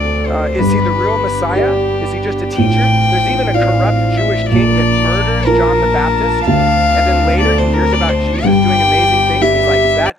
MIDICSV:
0, 0, Header, 1, 5, 480
1, 0, Start_track
1, 0, Key_signature, -1, "minor"
1, 0, Tempo, 656455
1, 432, Time_signature, 6, 3, 24, 8
1, 1877, Tempo, 642398
1, 4277, Tempo, 658617
1, 7424, End_track
2, 0, Start_track
2, 0, Title_t, "Violin"
2, 0, Program_c, 0, 40
2, 0, Note_on_c, 0, 74, 58
2, 193, Note_on_c, 0, 72, 51
2, 204, Note_off_c, 0, 74, 0
2, 434, Note_on_c, 0, 71, 67
2, 445, Note_off_c, 0, 72, 0
2, 1129, Note_on_c, 0, 67, 59
2, 1140, Note_off_c, 0, 71, 0
2, 1865, Note_off_c, 0, 67, 0
2, 1869, Note_on_c, 0, 79, 87
2, 2608, Note_on_c, 0, 77, 67
2, 2619, Note_off_c, 0, 79, 0
2, 3077, Note_on_c, 0, 76, 60
2, 3089, Note_off_c, 0, 77, 0
2, 3311, Note_off_c, 0, 76, 0
2, 3316, Note_on_c, 0, 74, 87
2, 4038, Note_on_c, 0, 70, 73
2, 4050, Note_off_c, 0, 74, 0
2, 4757, Note_off_c, 0, 70, 0
2, 4762, Note_on_c, 0, 77, 102
2, 5451, Note_off_c, 0, 77, 0
2, 5461, Note_on_c, 0, 74, 87
2, 5595, Note_on_c, 0, 72, 73
2, 5605, Note_off_c, 0, 74, 0
2, 5708, Note_on_c, 0, 70, 80
2, 5719, Note_off_c, 0, 72, 0
2, 5844, Note_on_c, 0, 74, 89
2, 5855, Note_off_c, 0, 70, 0
2, 5964, Note_on_c, 0, 72, 78
2, 5975, Note_off_c, 0, 74, 0
2, 6226, Note_on_c, 0, 79, 105
2, 6236, Note_off_c, 0, 72, 0
2, 6928, Note_on_c, 0, 76, 90
2, 6939, Note_off_c, 0, 79, 0
2, 7398, Note_on_c, 0, 74, 68
2, 7409, Note_off_c, 0, 76, 0
2, 7424, Note_off_c, 0, 74, 0
2, 7424, End_track
3, 0, Start_track
3, 0, Title_t, "Felt piano"
3, 0, Program_c, 1, 0
3, 0, Control_c, 1, 64, 127
3, 0, Note_on_c, 1, 38, 37
3, 0, Note_on_c, 1, 69, 29
3, 0, Note_on_c, 1, 74, 33
3, 402, Note_off_c, 1, 69, 0
3, 402, Note_off_c, 1, 74, 0
3, 404, Note_off_c, 1, 38, 0
3, 433, Note_on_c, 1, 43, 40
3, 445, Control_c, 1, 64, 0
3, 567, Control_c, 1, 64, 127
3, 1138, Note_on_c, 1, 67, 31
3, 1142, Note_on_c, 1, 74, 37
3, 1848, Note_off_c, 1, 67, 0
3, 1849, Note_off_c, 1, 43, 0
3, 1850, Note_off_c, 1, 74, 0
3, 1885, Note_on_c, 1, 45, 41
3, 1891, Control_c, 1, 64, 0
3, 2035, Control_c, 1, 64, 127
3, 2605, Note_on_c, 1, 65, 36
3, 2610, Note_on_c, 1, 74, 45
3, 3292, Note_off_c, 1, 65, 0
3, 3293, Note_off_c, 1, 45, 0
3, 3295, Note_off_c, 1, 74, 0
3, 3331, Note_on_c, 1, 46, 52
3, 3334, Control_c, 1, 64, 0
3, 3465, Control_c, 1, 64, 127
3, 4046, Note_on_c, 1, 65, 42
3, 4046, Note_on_c, 1, 70, 45
3, 4746, Note_off_c, 1, 46, 0
3, 4746, Note_off_c, 1, 65, 0
3, 4746, Note_off_c, 1, 70, 0
3, 4780, Note_on_c, 1, 38, 58
3, 4782, Control_c, 1, 64, 0
3, 4886, Control_c, 1, 64, 127
3, 5475, Note_on_c, 1, 62, 45
3, 5481, Note_on_c, 1, 69, 47
3, 6185, Note_off_c, 1, 62, 0
3, 6187, Note_off_c, 1, 38, 0
3, 6188, Note_off_c, 1, 69, 0
3, 6214, Note_on_c, 1, 43, 58
3, 6224, Control_c, 1, 64, 0
3, 6357, Control_c, 1, 64, 127
3, 6924, Note_on_c, 1, 62, 40
3, 6928, Note_on_c, 1, 67, 50
3, 7424, Note_off_c, 1, 43, 0
3, 7424, Note_off_c, 1, 62, 0
3, 7424, Note_off_c, 1, 67, 0
3, 7424, End_track
4, 0, Start_track
4, 0, Title_t, "String section"
4, 0, Program_c, 2, 48
4, 0, Note_on_c, 2, 60, 41
4, 0, Note_on_c, 2, 62, 37
4, 0, Note_on_c, 2, 69, 38
4, 403, Note_off_c, 2, 69, 0
4, 405, Note_off_c, 2, 60, 0
4, 431, Note_on_c, 2, 67, 42
4, 434, Note_on_c, 2, 59, 39
4, 1870, Note_on_c, 2, 60, 45
4, 1871, Note_on_c, 2, 65, 43
4, 1877, Note_off_c, 2, 67, 0
4, 1879, Note_off_c, 2, 59, 0
4, 3290, Note_off_c, 2, 62, 0
4, 3316, Note_off_c, 2, 60, 0
4, 3316, Note_off_c, 2, 65, 0
4, 3319, Note_on_c, 2, 62, 50
4, 3320, Note_on_c, 2, 58, 51
4, 3323, Note_on_c, 2, 81, 54
4, 4769, Note_off_c, 2, 58, 0
4, 4776, Note_on_c, 2, 60, 55
4, 6212, Note_off_c, 2, 81, 0
4, 6214, Note_off_c, 2, 60, 0
4, 6216, Note_on_c, 2, 59, 52
4, 6218, Note_on_c, 2, 67, 61
4, 7424, Note_off_c, 2, 59, 0
4, 7424, Note_off_c, 2, 62, 0
4, 7424, Note_off_c, 2, 67, 0
4, 7424, End_track
5, 0, Start_track
5, 0, Title_t, "Double bass"
5, 0, Program_c, 3, 43
5, 0, Note_on_c, 3, 38, 40
5, 433, Note_on_c, 3, 31, 42
5, 444, Note_off_c, 3, 38, 0
5, 1875, Note_on_c, 3, 33, 44
5, 1886, Note_off_c, 3, 31, 0
5, 3318, Note_on_c, 3, 34, 52
5, 3329, Note_off_c, 3, 33, 0
5, 4770, Note_on_c, 3, 38, 59
5, 4781, Note_off_c, 3, 34, 0
5, 6211, Note_on_c, 3, 31, 61
5, 6222, Note_off_c, 3, 38, 0
5, 7424, Note_off_c, 3, 31, 0
5, 7424, End_track
0, 0, End_of_file